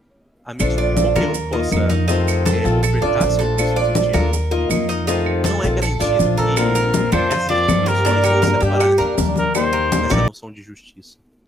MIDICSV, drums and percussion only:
0, 0, Header, 1, 2, 480
1, 0, Start_track
1, 0, Key_signature, -2, "major"
1, 0, Tempo, 373134
1, 769, Time_signature, 4, 2, 24, 8
1, 13223, End_track
2, 0, Start_track
2, 0, Title_t, "Drums"
2, 766, Note_on_c, 9, 70, 57
2, 770, Note_on_c, 9, 63, 29
2, 779, Note_on_c, 9, 75, 57
2, 895, Note_off_c, 9, 70, 0
2, 898, Note_off_c, 9, 63, 0
2, 907, Note_off_c, 9, 75, 0
2, 1006, Note_on_c, 9, 63, 28
2, 1134, Note_off_c, 9, 63, 0
2, 1242, Note_on_c, 9, 63, 72
2, 1249, Note_on_c, 9, 70, 60
2, 1371, Note_off_c, 9, 63, 0
2, 1377, Note_off_c, 9, 70, 0
2, 1492, Note_on_c, 9, 70, 25
2, 1494, Note_on_c, 9, 63, 84
2, 1497, Note_on_c, 9, 75, 58
2, 1620, Note_off_c, 9, 70, 0
2, 1623, Note_off_c, 9, 63, 0
2, 1626, Note_off_c, 9, 75, 0
2, 1729, Note_on_c, 9, 63, 28
2, 1729, Note_on_c, 9, 70, 55
2, 1858, Note_off_c, 9, 63, 0
2, 1858, Note_off_c, 9, 70, 0
2, 1965, Note_on_c, 9, 63, 28
2, 2093, Note_off_c, 9, 63, 0
2, 2205, Note_on_c, 9, 63, 74
2, 2213, Note_on_c, 9, 70, 58
2, 2218, Note_on_c, 9, 75, 57
2, 2334, Note_off_c, 9, 63, 0
2, 2341, Note_off_c, 9, 70, 0
2, 2346, Note_off_c, 9, 75, 0
2, 2441, Note_on_c, 9, 63, 59
2, 2451, Note_on_c, 9, 70, 24
2, 2570, Note_off_c, 9, 63, 0
2, 2580, Note_off_c, 9, 70, 0
2, 2686, Note_on_c, 9, 70, 61
2, 2689, Note_on_c, 9, 63, 29
2, 2815, Note_off_c, 9, 70, 0
2, 2818, Note_off_c, 9, 63, 0
2, 2926, Note_on_c, 9, 63, 27
2, 2931, Note_on_c, 9, 70, 50
2, 2936, Note_on_c, 9, 75, 56
2, 3055, Note_off_c, 9, 63, 0
2, 3060, Note_off_c, 9, 70, 0
2, 3065, Note_off_c, 9, 75, 0
2, 3166, Note_on_c, 9, 63, 76
2, 3173, Note_on_c, 9, 70, 64
2, 3295, Note_off_c, 9, 63, 0
2, 3301, Note_off_c, 9, 70, 0
2, 3410, Note_on_c, 9, 70, 26
2, 3416, Note_on_c, 9, 63, 30
2, 3539, Note_off_c, 9, 70, 0
2, 3544, Note_off_c, 9, 63, 0
2, 3648, Note_on_c, 9, 70, 59
2, 3653, Note_on_c, 9, 75, 60
2, 3654, Note_on_c, 9, 63, 29
2, 3777, Note_off_c, 9, 70, 0
2, 3781, Note_off_c, 9, 75, 0
2, 3782, Note_off_c, 9, 63, 0
2, 3888, Note_on_c, 9, 63, 27
2, 4017, Note_off_c, 9, 63, 0
2, 4117, Note_on_c, 9, 63, 71
2, 4127, Note_on_c, 9, 70, 59
2, 4246, Note_off_c, 9, 63, 0
2, 4255, Note_off_c, 9, 70, 0
2, 4372, Note_on_c, 9, 70, 24
2, 4501, Note_off_c, 9, 70, 0
2, 4608, Note_on_c, 9, 63, 29
2, 4611, Note_on_c, 9, 70, 60
2, 4619, Note_on_c, 9, 75, 61
2, 4737, Note_off_c, 9, 63, 0
2, 4740, Note_off_c, 9, 70, 0
2, 4748, Note_off_c, 9, 75, 0
2, 4845, Note_on_c, 9, 63, 28
2, 4974, Note_off_c, 9, 63, 0
2, 5083, Note_on_c, 9, 63, 80
2, 5094, Note_on_c, 9, 70, 59
2, 5212, Note_off_c, 9, 63, 0
2, 5222, Note_off_c, 9, 70, 0
2, 5328, Note_on_c, 9, 63, 82
2, 5332, Note_on_c, 9, 75, 59
2, 5335, Note_on_c, 9, 70, 27
2, 5457, Note_off_c, 9, 63, 0
2, 5461, Note_off_c, 9, 75, 0
2, 5464, Note_off_c, 9, 70, 0
2, 5574, Note_on_c, 9, 63, 30
2, 5575, Note_on_c, 9, 70, 55
2, 5702, Note_off_c, 9, 63, 0
2, 5704, Note_off_c, 9, 70, 0
2, 5819, Note_on_c, 9, 63, 30
2, 5947, Note_off_c, 9, 63, 0
2, 6052, Note_on_c, 9, 70, 60
2, 6054, Note_on_c, 9, 63, 69
2, 6055, Note_on_c, 9, 75, 59
2, 6180, Note_off_c, 9, 70, 0
2, 6183, Note_off_c, 9, 63, 0
2, 6184, Note_off_c, 9, 75, 0
2, 6297, Note_on_c, 9, 70, 26
2, 6426, Note_off_c, 9, 70, 0
2, 6531, Note_on_c, 9, 63, 29
2, 6537, Note_on_c, 9, 70, 60
2, 6659, Note_off_c, 9, 63, 0
2, 6665, Note_off_c, 9, 70, 0
2, 6764, Note_on_c, 9, 63, 30
2, 6771, Note_on_c, 9, 75, 53
2, 6893, Note_off_c, 9, 63, 0
2, 6899, Note_off_c, 9, 75, 0
2, 6998, Note_on_c, 9, 63, 79
2, 7019, Note_on_c, 9, 70, 62
2, 7126, Note_off_c, 9, 63, 0
2, 7148, Note_off_c, 9, 70, 0
2, 7247, Note_on_c, 9, 63, 29
2, 7254, Note_on_c, 9, 70, 27
2, 7376, Note_off_c, 9, 63, 0
2, 7382, Note_off_c, 9, 70, 0
2, 7489, Note_on_c, 9, 63, 29
2, 7492, Note_on_c, 9, 70, 55
2, 7493, Note_on_c, 9, 75, 59
2, 7618, Note_off_c, 9, 63, 0
2, 7621, Note_off_c, 9, 70, 0
2, 7622, Note_off_c, 9, 75, 0
2, 7726, Note_on_c, 9, 63, 30
2, 7729, Note_on_c, 9, 70, 49
2, 7855, Note_off_c, 9, 63, 0
2, 7858, Note_off_c, 9, 70, 0
2, 7963, Note_on_c, 9, 63, 72
2, 7972, Note_on_c, 9, 70, 57
2, 8092, Note_off_c, 9, 63, 0
2, 8101, Note_off_c, 9, 70, 0
2, 8209, Note_on_c, 9, 63, 64
2, 8210, Note_on_c, 9, 70, 26
2, 8337, Note_off_c, 9, 63, 0
2, 8338, Note_off_c, 9, 70, 0
2, 8446, Note_on_c, 9, 63, 31
2, 8447, Note_on_c, 9, 70, 65
2, 8453, Note_on_c, 9, 60, 58
2, 8453, Note_on_c, 9, 75, 64
2, 8574, Note_off_c, 9, 63, 0
2, 8576, Note_off_c, 9, 70, 0
2, 8582, Note_off_c, 9, 60, 0
2, 8582, Note_off_c, 9, 75, 0
2, 8684, Note_on_c, 9, 63, 30
2, 8687, Note_on_c, 9, 70, 50
2, 8812, Note_off_c, 9, 63, 0
2, 8815, Note_off_c, 9, 70, 0
2, 8926, Note_on_c, 9, 63, 86
2, 8926, Note_on_c, 9, 70, 68
2, 8932, Note_on_c, 9, 60, 52
2, 9054, Note_off_c, 9, 63, 0
2, 9055, Note_off_c, 9, 70, 0
2, 9061, Note_off_c, 9, 60, 0
2, 9163, Note_on_c, 9, 63, 81
2, 9169, Note_on_c, 9, 70, 26
2, 9175, Note_on_c, 9, 75, 62
2, 9176, Note_on_c, 9, 60, 30
2, 9292, Note_off_c, 9, 63, 0
2, 9298, Note_off_c, 9, 70, 0
2, 9304, Note_off_c, 9, 60, 0
2, 9304, Note_off_c, 9, 75, 0
2, 9405, Note_on_c, 9, 63, 31
2, 9407, Note_on_c, 9, 70, 61
2, 9415, Note_on_c, 9, 60, 60
2, 9533, Note_off_c, 9, 63, 0
2, 9535, Note_off_c, 9, 70, 0
2, 9543, Note_off_c, 9, 60, 0
2, 9643, Note_on_c, 9, 63, 31
2, 9656, Note_on_c, 9, 60, 29
2, 9772, Note_off_c, 9, 63, 0
2, 9785, Note_off_c, 9, 60, 0
2, 9883, Note_on_c, 9, 63, 78
2, 9889, Note_on_c, 9, 75, 62
2, 9891, Note_on_c, 9, 60, 34
2, 9891, Note_on_c, 9, 61, 79
2, 9892, Note_on_c, 9, 70, 60
2, 10012, Note_off_c, 9, 63, 0
2, 10017, Note_off_c, 9, 75, 0
2, 10020, Note_off_c, 9, 60, 0
2, 10020, Note_off_c, 9, 61, 0
2, 10021, Note_off_c, 9, 70, 0
2, 10132, Note_on_c, 9, 70, 29
2, 10137, Note_on_c, 9, 60, 31
2, 10261, Note_off_c, 9, 70, 0
2, 10266, Note_off_c, 9, 60, 0
2, 10362, Note_on_c, 9, 63, 29
2, 10371, Note_on_c, 9, 70, 64
2, 10372, Note_on_c, 9, 60, 67
2, 10490, Note_off_c, 9, 63, 0
2, 10499, Note_off_c, 9, 70, 0
2, 10501, Note_off_c, 9, 60, 0
2, 10600, Note_on_c, 9, 63, 30
2, 10606, Note_on_c, 9, 75, 61
2, 10610, Note_on_c, 9, 70, 51
2, 10729, Note_off_c, 9, 63, 0
2, 10734, Note_off_c, 9, 75, 0
2, 10739, Note_off_c, 9, 70, 0
2, 10841, Note_on_c, 9, 63, 83
2, 10847, Note_on_c, 9, 60, 54
2, 10847, Note_on_c, 9, 70, 63
2, 10970, Note_off_c, 9, 63, 0
2, 10976, Note_off_c, 9, 60, 0
2, 10976, Note_off_c, 9, 70, 0
2, 11080, Note_on_c, 9, 63, 30
2, 11084, Note_on_c, 9, 60, 29
2, 11091, Note_on_c, 9, 70, 26
2, 11208, Note_off_c, 9, 63, 0
2, 11213, Note_off_c, 9, 60, 0
2, 11220, Note_off_c, 9, 70, 0
2, 11314, Note_on_c, 9, 63, 32
2, 11325, Note_on_c, 9, 60, 66
2, 11325, Note_on_c, 9, 70, 64
2, 11329, Note_on_c, 9, 75, 64
2, 11442, Note_off_c, 9, 63, 0
2, 11454, Note_off_c, 9, 60, 0
2, 11454, Note_off_c, 9, 70, 0
2, 11458, Note_off_c, 9, 75, 0
2, 11561, Note_on_c, 9, 63, 31
2, 11564, Note_on_c, 9, 60, 33
2, 11689, Note_off_c, 9, 63, 0
2, 11692, Note_off_c, 9, 60, 0
2, 11804, Note_on_c, 9, 63, 73
2, 11806, Note_on_c, 9, 60, 33
2, 11806, Note_on_c, 9, 61, 78
2, 11809, Note_on_c, 9, 70, 68
2, 11932, Note_off_c, 9, 63, 0
2, 11935, Note_off_c, 9, 60, 0
2, 11935, Note_off_c, 9, 61, 0
2, 11938, Note_off_c, 9, 70, 0
2, 12036, Note_on_c, 9, 63, 62
2, 12043, Note_on_c, 9, 60, 31
2, 12051, Note_on_c, 9, 70, 28
2, 12165, Note_off_c, 9, 63, 0
2, 12171, Note_off_c, 9, 60, 0
2, 12179, Note_off_c, 9, 70, 0
2, 12281, Note_on_c, 9, 70, 62
2, 12283, Note_on_c, 9, 63, 32
2, 12283, Note_on_c, 9, 75, 63
2, 12289, Note_on_c, 9, 60, 60
2, 12410, Note_off_c, 9, 70, 0
2, 12411, Note_off_c, 9, 63, 0
2, 12412, Note_off_c, 9, 75, 0
2, 12418, Note_off_c, 9, 60, 0
2, 12523, Note_on_c, 9, 63, 31
2, 12651, Note_off_c, 9, 63, 0
2, 12760, Note_on_c, 9, 63, 90
2, 12765, Note_on_c, 9, 60, 54
2, 12766, Note_on_c, 9, 70, 64
2, 12889, Note_off_c, 9, 63, 0
2, 12893, Note_off_c, 9, 60, 0
2, 12894, Note_off_c, 9, 70, 0
2, 13006, Note_on_c, 9, 75, 64
2, 13007, Note_on_c, 9, 63, 88
2, 13008, Note_on_c, 9, 60, 29
2, 13008, Note_on_c, 9, 70, 27
2, 13135, Note_off_c, 9, 75, 0
2, 13136, Note_off_c, 9, 60, 0
2, 13136, Note_off_c, 9, 63, 0
2, 13137, Note_off_c, 9, 70, 0
2, 13223, End_track
0, 0, End_of_file